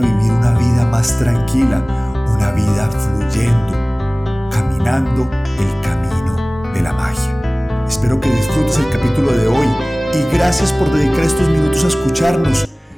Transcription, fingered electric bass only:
\new Staff \with { instrumentName = "Fingered electric bass" } { \clef bass \time 4/4 \key a \minor \tempo 4 = 114 a,,8. c,16 e,8 c,8 c,8 a,,8 b,,8 b,,8 | c,8. e,16 g,,8 c,8 c,8 a,,8 b,,8 g,,8 | a,,8. c,16 e,8 c,8 c,8 g,,8 a,,8 e,,8~ | e,,8. a,,16 b,,8 c,8 b,,8 b,,8 g,,8 g,,8 |
a,,8. f,,16 g,,8 a,,2 b,,8 | c,8. a,,16 b,,8 c,2 g,,8 | }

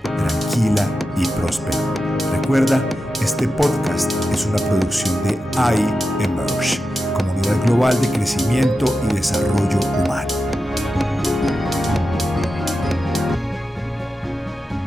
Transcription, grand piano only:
\new Staff \with { instrumentName = "Grand piano" } { \clef bass \time 4/4 \key aes \major \tempo 4 = 126 <c ees aes ees'>2.~ <c ees aes ees'>8 <c ees aes ees'>8 | <c ees aes ees'>2.~ <c ees aes ees'>8 <c ees aes ees'>8 | <c f aes ees'>2.~ <c f aes ees'>8 <c f aes ees'>8 | <c f aes ees'>2.~ <c f aes ees'>8 <c f aes ees'>8 |
<des f aes f'>2.~ <des f aes f'>8 <des f aes f'>8 | <des f aes f'>2.~ <des f aes f'>8 <des f aes f'>8 | <ees g bes f'>2.~ <ees g bes f'>8 <ees g bes f'>8 | }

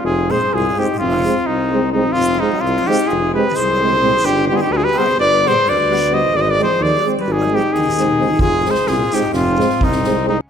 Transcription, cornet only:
\new Staff \with { instrumentName = "Cornet" } { \time 9/8 \tempo 4. = 86 aes'8 c''8 aes'8 g'8 f'4 ees'4 ees'8 | f'8 ees'8 f'8 g'8 aes'8 b'8 c''4. | g'8 g'32 aes'32 g'16 b'32 aes'32 b'16 c''8 d''8 c''8 d''4 ees''8 | d''32 ees''32 d''16 c''8 d''8 r16. b'32 aes'8 g'8 aes'4. |
aes'8 c''8 aes'8 g'8 f'4 ees'4 ees'8 | }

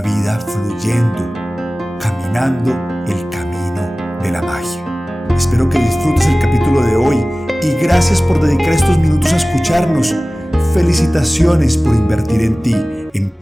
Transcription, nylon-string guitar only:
\new Staff \with { instrumentName = "Nylon-string guitar" } { \time 6/8 \key f \minor \tempo 4. = 46 f,16 c'16 f'16 f16 c'16 aes16 f,16 c'16 f'16 f16 c'16 aes16 | f,16 c'16 f'16 f16 c'16 aes16 f,16 c'16 f'16 f16 c'16 aes16 | <f, f'>8 aes8 c'8 f'8 aes8 c'8 | <f, f'>8 aes8 c'8 f'8 aes8 c'8 |
<ees aes'>8 bes8 ees'8 aes'8 bes8 ees'8 | }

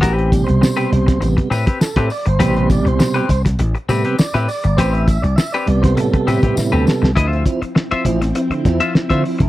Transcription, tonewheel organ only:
<<
  \new Staff \with { instrumentName = "Tonewheel organ" } { \time 4/4 \key a \minor \tempo 4 = 101 \tuplet 3/2 { g'4 c''8~ } c''4~ c''16 r8. a'8 d''16 c''16 | c''8 d''16 c''4 r4 r16 d''16 e''16 d''8 | c''16 e''8 d''16 e''16 d''8 c''16 a'16 a'16 g'8 e'16 a'8. | r16 <c' e'>16 <f c' e'>16 r8. <f c' e'>16 r16 <c' e'>16 r16 <f c' e'>16 r8 <f c' e'>16 r8 | }
  \new Staff \with { instrumentName = "Tonewheel organ" } { \clef bass \time 4/4 \key a \minor r8 <b, c g>4. <c g b>8 r4. | <b, c g>4. r4 <c g b>8 r4 | r4. <c g b>2~ <c g b>8 | d16 r2 d16 r4 r16 d16 | }
>>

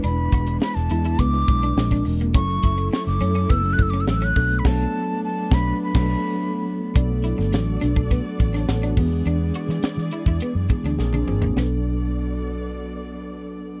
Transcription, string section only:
\new Staff \with { instrumentName = "String section" } { \time 4/4 \key b \minor \tempo 4 = 104 << { <gis b d'>2. <gis ais>4 | <cis' e' a'>2.~ <cis' e' a'>8 <a b d'>8~ | <a b d'>1 | <fis' a' d''>2.~ <fis' a' d''>8 <e' gis' d''>8~ |
<e' gis' d''>2. <gis' ais' d''>4 | <b, b a' d''>1 | } \\ { e2. r4 | fis2.~ fis8 r8 | r1 | b1~ |
b2. bis4 | r1 | } >> }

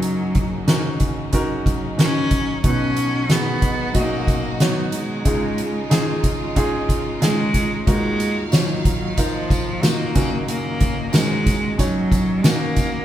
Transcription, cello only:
\new Staff \with { instrumentName = "Cello" } { \clef bass \time 4/4 \key ges \major \tempo 4 = 92 ges4. r4. des'4 | des'4 b4 bes4 fis8 aes8~ | aes4. r4. aes4 | aes4 ges4 f4 bes4 |
bes4 aes4 ges4 bes4 | }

